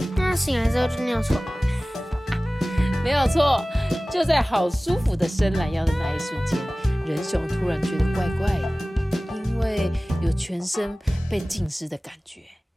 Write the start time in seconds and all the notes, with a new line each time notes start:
Already playing: A4
0.00 snare, closed hi-hat, high conga
0.16 G1, muted hollow-body jazz guitar stroke, kick, high conga
0.31 F#1 G4 A4 D5, open hi-hat
0.49 F1, muted hollow-body jazz guitar stroke, snare
0.64 E1 D5, muted hollow-body jazz guitar stroke, kick, closed hi-hat, muted conga
0.81 G4 A4 E5
0.96 muted hollow-body jazz guitar stroke, closed hi-hat, muted conga
1.14 G1, muted hollow-body jazz guitar stroke
1.29 B4, muted hollow-body jazz guitar stroke, snare, closed hi-hat, high conga
1.47 G4 A4 D5, muted fingered electric bass stroke
1.62 B1, muted hollow-body jazz guitar stroke, kick, snare, closed hi-hat
1.79 A4, muted hollow-body jazz guitar stroke, snare
1.94 G4 A4 D5, closed hi-hat, muted conga
2.12 muted hollow-body jazz guitar stroke, kick
2.27 A1 G4 A4 D5, closed hi-hat
2.45 B4, muted hollow-body jazz guitar stroke
2.61 snare, closed hi-hat, high conga
2.78 B1, muted hollow-body jazz guitar stroke, kick, high conga
2.92 F#1 G4 A4 D5, snare, closed hi-hat, high conga
3.11 F1 D5, muted hollow-body jazz guitar stroke
3.26 E1 E5, muted hollow-body jazz guitar stroke, kick, closed hi-hat, muted conga
3.43 G4 A4 E5
3.58 muted hollow-body jazz guitar stroke, closed hi-hat, muted conga
3.75 G1, muted hollow-body jazz guitar stroke, kick, snare
3.90 muted hollow-body jazz guitar stroke, snare, closed hi-hat, high conga
4.07 G4 A4 D5, muted fingered electric bass stroke
4.23 B1, muted hollow-body jazz guitar stroke, closed hi-hat
4.40 muted hollow-body jazz guitar stroke, kick
4.56 G4 A4 D5, closed hi-hat, muted conga
4.73 muted hollow-body jazz guitar stroke, kick
4.88 A1 G4 A4 D5, snare, closed hi-hat, muted conga, low conga
5.06 muted hollow-body jazz guitar stroke, kick
5.22 snare, closed hi-hat, high conga
5.39 B1, muted hollow-body jazz guitar stroke, kick, high conga
5.54 F#1 G4 A4 D5, closed hi-hat, high conga
5.71 F1, muted hollow-body jazz guitar stroke, snare
5.87 E1 B4, muted hollow-body jazz guitar stroke, kick, closed hi-hat, muted conga
6.04 G4 A4 E5
6.19 muted hollow-body jazz guitar stroke, closed hi-hat, muted conga
6.36 G1, muted hollow-body jazz guitar stroke
6.51 A4, muted hollow-body jazz guitar stroke, snare, closed hi-hat, high conga
6.68 G4 A4 D5, muted fingered electric bass stroke
6.84 B1 G4, muted hollow-body jazz guitar stroke, kick, snare, closed hi-hat
7.01 muted hollow-body jazz guitar stroke
7.17 G4 A4 D5, closed hi-hat, muted conga
7.34 muted hollow-body jazz guitar stroke, kick
7.49 A1 G4 A4 D5, closed hi-hat, muted conga
7.66 muted hollow-body jazz guitar stroke
7.83 snare, closed hi-hat, high conga
7.99 B1, muted hollow-body jazz guitar stroke, kick, high conga
8.14 F#1 G4 A4 D5, snare, closed hi-hat, high conga
8.31 F1, muted hollow-body jazz guitar stroke
8.47 E1, muted hollow-body jazz guitar stroke, kick, closed hi-hat, muted conga
8.64 G4 A4 E5
8.80 muted hollow-body jazz guitar stroke, closed hi-hat, muted conga
8.96 G1, muted hollow-body jazz guitar stroke, kick, snare
9.11 muted hollow-body jazz guitar stroke, snare, closed hi-hat, high conga
9.29 G4 A4 D5, muted fingered electric bass stroke
9.44 B1, muted hollow-body jazz guitar stroke, snare, closed hi-hat
9.62 muted hollow-body jazz guitar stroke, kick
9.77 E2 G4 A4 D5, closed hi-hat, muted conga
9.95 muted hollow-body jazz guitar stroke, kick
10.09 E2 G4 A4 D5, snare, closed hi-hat, low conga
10.27 B1, muted hollow-body jazz guitar stroke, kick
10.60 muted hollow-body jazz guitar stroke
10.74 G4 A4 D5
10.91 muted hollow-body jazz guitar stroke
11.07 E1, kick, crash, muted conga
11.39 closed hi-hat, muted conga
11.58 G1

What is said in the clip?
那醒来之后就尿床了，没有错。就在好舒服的伸懒腰的那一瞬间，仁雄突然觉得怪怪的，因为有全身被浸湿的感觉。